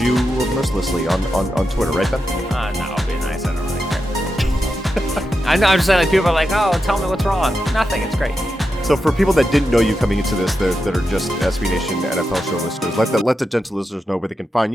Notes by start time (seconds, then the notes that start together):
Already playing: C3 D#3 G#3 D#4 G#4
0.05 G#3 C4 D#4 G#4 C5 C6, closed hi-hat, shaker
0.17 G#1, kick, clap, closed hi-hat, shaker
0.28 closed hi-hat
0.40 G#1 G#3 C4 D#4 G#4 A#4 A#5, open hi-hat, shaker
0.52 cross-stick, closed hi-hat, shaker
0.63 A#1 C#3 F3 A#3 C4 C#4 F4 A#4 C5 C6, kick, closed hi-hat, shaker
0.75 closed hi-hat
0.87 A#1 C4 C#4 F4 A#4 C5 C6, open hi-hat, shaker
0.99 closed hi-hat, shaker
1.10 A#1, kick, clap, closed hi-hat, shaker
1.22 C4 C#4 F4 A#4 C5 C6, closed hi-hat
1.34 A#1, open hi-hat, shaker
1.46 closed hi-hat, shaker
1.57 A#2 C4 C#4 F4 A#4 C#5 C#6, kick, closed hi-hat, shaker
1.69 closed hi-hat, shaker
1.81 A#1, open hi-hat, shaker
1.92 C4 C#4 F4 A#4 C5 C6, closed hi-hat, shaker
2.04 A#1, kick, clap, closed hi-hat, shaker
2.16 closed hi-hat
2.27 A#1 C4 C#4 F4 A#4 C5 C6, open hi-hat, shaker
2.39 cross-stick, closed hi-hat, shaker
2.51 F1 C3 G#3 C4 F4 G#4 C5 C6, kick, closed hi-hat, shaker
2.63 closed hi-hat
2.74 F1 G#3 C4 F4 G#4 C5 C6, open hi-hat, shaker
2.86 closed hi-hat, shaker
2.98 F1, kick, clap, closed hi-hat, shaker
3.09 G#3 C4 F4 G#4 C5 C6, closed hi-hat
3.21 F1, open hi-hat, shaker
3.33 closed hi-hat, shaker
3.45 F2 G#3 C4 F4 G#4 D#5 D#6, kick, closed hi-hat, shaker
3.56 closed hi-hat, shaker
3.68 F1, open hi-hat, shaker
3.80 G#3 C4 F4 G#4 C5 C6, closed hi-hat, shaker
3.91 F1, kick, clap, closed hi-hat, shaker
4.03 closed hi-hat
4.15 F1 G#3 C4 F4 G#4 A#4 A#5, open hi-hat, shaker
4.27 cross-stick, closed hi-hat, shaker
4.38 C2 D#3 G3 C4 D#4 G4 C6, kick, closed hi-hat, shaker
4.50 closed hi-hat
4.62 C2 G3 C4 D#4 G4 C5 C6, open hi-hat, shaker
4.74 closed hi-hat, shaker
4.85 C2, kick, clap, closed hi-hat, shaker
4.97 G3 C4 D#4 G4 C5 C6, closed hi-hat
5.09 C2, open hi-hat, shaker
5.20 closed hi-hat, shaker
5.32 G1 G3 C4 D#4 G4 D#5 D#6, kick, closed hi-hat, shaker
5.44 closed hi-hat, shaker
5.56 C2, open hi-hat, shaker
5.67 G3 C4 D#4 G4 C5 C6, closed hi-hat, shaker
5.79 C2, kick, clap, closed hi-hat, shaker
5.91 closed hi-hat
6.02 G1 G3 C4 D#4 G4 A#4 A#5, open hi-hat, shaker
6.14 cross-stick, closed hi-hat, shaker
6.26 G#1 G#3 C4 D#4 G#4 C5 C6, kick, closed hi-hat, shaker
6.38 closed hi-hat
6.49 G#1 G#3 C4 D#4 G#4 C5 C6, open hi-hat, shaker
6.61 closed hi-hat, shaker
6.73 G#1, kick, clap, closed hi-hat, shaker
6.84 G#3 C4 D#4 G#4 C5 C6, closed hi-hat
6.96 G#1, open hi-hat, shaker
7.08 closed hi-hat, shaker
7.20 G#2 G#3 C4 D#4 G#4 D#5 D#6, kick, closed hi-hat, shaker
7.32 closed hi-hat, shaker
7.43 G#1, open hi-hat, shaker
7.55 G#3 C4 D#4 G#4 C5 C6, closed hi-hat, shaker
7.67 G#1, kick, clap, closed hi-hat, shaker
7.78 closed hi-hat
7.90 G#1 G#3 C4 D#4 G#4 A#4 A#5, open hi-hat, shaker
8.02 cross-stick, closed hi-hat, shaker
8.13 A#1 C#3 F3 A#3 C4 C#4 F4 A#4 C5 C6, kick, closed hi-hat, shaker
8.25 closed hi-hat
8.37 A#1 C4 C#4 F4 A#4 C5 C6, open hi-hat, shaker
8.49 closed hi-hat, shaker
8.60 A#1, kick, clap, closed hi-hat, shaker
8.72 C4 C#4 F4 A#4 C5 C6, closed hi-hat
8.84 A#1, open hi-hat, shaker
8.95 closed hi-hat, shaker
9.07 A#2 C4 C#4 F4 A#4 C#5 C#6, kick, closed hi-hat, shaker
9.19 closed hi-hat, shaker
9.31 A#1, open hi-hat, shaker
9.42 C4 C#4 F4 A#4 C5 C6, closed hi-hat, shaker
9.54 A#1, kick, clap, closed hi-hat, shaker
9.66 closed hi-hat
9.77 A#1 C4 C#4 F4 A#4 C5 C6, open hi-hat, shaker
9.89 cross-stick, closed hi-hat, shaker
10.01 F1 C3 G#3 C4 F4 G#4 C5 C6, kick, closed hi-hat, shaker
10.13 closed hi-hat
10.24 F1 G#3 C4 F4 G#4 C5 C6, open hi-hat, shaker
10.36 closed hi-hat, shaker
10.48 F1, kick, clap, closed hi-hat, shaker
10.59 G#3 C4 F4 G#4 C5 C6, closed hi-hat
10.71 F1, open hi-hat, shaker
10.83 closed hi-hat, shaker
10.95 F2 G#3 C4 F4 G#4 D#5 D#6, kick, closed hi-hat, shaker
11.06 closed hi-hat, shaker
11.18 F1, open hi-hat, shaker
11.30 G#3 C4 F4 G#4 C5 C6, closed hi-hat, shaker
11.41 F1, kick, clap, closed hi-hat, shaker
11.53 closed hi-hat
11.65 F1 G#3 C4 F4 G#4 A#4 A#5, open hi-hat, shaker
11.77 cross-stick, closed hi-hat, shaker
11.88 C3 D#3 G3 C4 D#4 G4 C5 C6, closed hi-hat, shaker
12.00 closed hi-hat, shaker
12.12 G3 C4 D#4 G4 C5 C6, open hi-hat, shaker
12.24 closed hi-hat, shaker
12.35 clap, closed hi-hat, shaker
12.47 G3 C4 D#4 G4 C5 C6, closed hi-hat, shaker
12.59 open hi-hat, shaker
12.70 closed hi-hat, shaker
12.82 G3 C4 D#4 G4 D#5 D#6, snare, closed hi-hat, shaker
12.94 snare, open hi-hat, shaker
13.06 open hi-hat, shaker
13.17 G3 C4 D#4 G4 D#5 D#6, snare, closed hi-hat, shaker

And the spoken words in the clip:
you mercilessly on, on, on Twitter, right, Ben? Uh, no, I'll be nice. I don't really care. I know. I'm just saying, like, people are like, oh, tell me what's wrong. Nothing. It's great. So for people that didn't know you coming into this, that, that are just SB Nation NFL show listeners, let the let the gentle listeners know where they can find